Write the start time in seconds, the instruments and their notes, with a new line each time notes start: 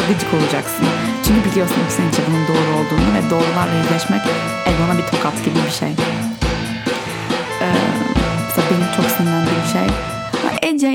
0.17 distorted electric guitar A2 E3 A3, transistor combo organ G4, shaker
0.30 shaker
0.39 snare, open hi-hat, shaker
0.62 transistor combo organ E4, shaker
0.73 shaker
0.81 distorted electric guitar A2 E3 A3, snare, open hi-hat, shaker
0.88 transistor combo organ E4
1.05 transistor combo organ C4, shaker
1.24 distorted electric guitar A2 E3 A3, transistor combo organ A3 C#4, kick, snare, open hi-hat, shaker
1.47 shaker
1.69 snare, open hi-hat, shaker
1.88 distorted electric guitar A2 E3 A3, shaker
2.03 shaker
2.12 snare, open hi-hat, shaker
2.30 transistor combo organ A4 B4, shaker
2.34 transistor combo organ C5
2.44 shaker
2.54 distorted electric guitar A2 E3 A3, transistor combo organ A4 C5, snare, open hi-hat, shaker
2.76 transistor combo organ A4 C5, shaker
2.97 distorted electric guitar A2 E3 A3, transistor combo organ C#5 E5, kick, snare, open hi-hat, shaker
3.21 transistor combo organ C#5 E5, shaker
3.39 transistor combo organ C#5, snare, open hi-hat, shaker
3.43 transistor combo organ E5
3.61 distorted electric guitar A2 E3 A3, shaker
3.66 transistor combo organ E5 G5
3.73 shaker
3.83 transistor combo organ E5 G5, snare, open hi-hat, shaker
4.04 transistor combo organ E5 G5, shaker
4.16 shaker
4.25 distorted electric guitar A2 E3 A3, transistor combo organ C#5 E5, snare, open hi-hat, shaker
4.47 shaker
4.68 distorted electric guitar A2 E3 A3, kick, snare, open hi-hat, shaker
4.92 shaker
5.04 shaker
5.12 snare, open hi-hat, shaker
5.33 distorted electric guitar A2 E3 A3, shaker
5.55 snare, open hi-hat, shaker
5.89 shaker
5.97 distorted electric guitar A2 E3 A3, snare, open hi-hat, shaker
6.22 shaker
6.41 distorted electric guitar A2 E3 A3, kick, snare, crash, shaker
6.65 shaker
6.86 snare, open hi-hat, shaker
7.07 distorted electric guitar A2 E3 A3, shaker
7.20 shaker
7.29 snare, open hi-hat, shaker
7.45 transistor combo organ A4 B4
7.50 transistor combo organ C5, shaker
7.63 shaker
7.69 distorted electric guitar A2 E3 A3, transistor combo organ A4 C5, open hi-hat
7.74 snare, shaker
7.91 transistor combo organ A4 C5
7.95 shaker
8.15 distorted electric guitar A2 E3 A3, transistor combo organ C#5 E5, kick, snare, open hi-hat, shaker
8.37 transistor combo organ C#5 E5, shaker
8.57 transistor combo organ C#5 E5, snare, open hi-hat
8.62 shaker
8.79 distorted electric guitar A2 E3 A3, transistor combo organ E5 G5, shaker
8.93 shaker
9.00 transistor combo organ E5 G5, snare, open hi-hat, shaker
9.26 transistor combo organ E5 G5, shaker
9.37 shaker
9.44 distorted electric guitar A2 E3 A3, transistor combo organ E5, snare, open hi-hat, shaker
9.67 shaker
9.87 distorted electric guitar A2 E3 A3, kick, snare, open hi-hat
9.91 shaker
10.10 shaker
10.33 snare, open hi-hat, shaker
10.52 distorted electric guitar A2 E3 A3, transistor combo organ D#5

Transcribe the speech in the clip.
gıcık olacaksın. Çünkü biliyorsun içten içe bunun doğru olduğunu ve doğrularla yüzleşmek egona bir tokat gibi bir şey. Ee, mesela benim çok sinirlendiğim şey Ece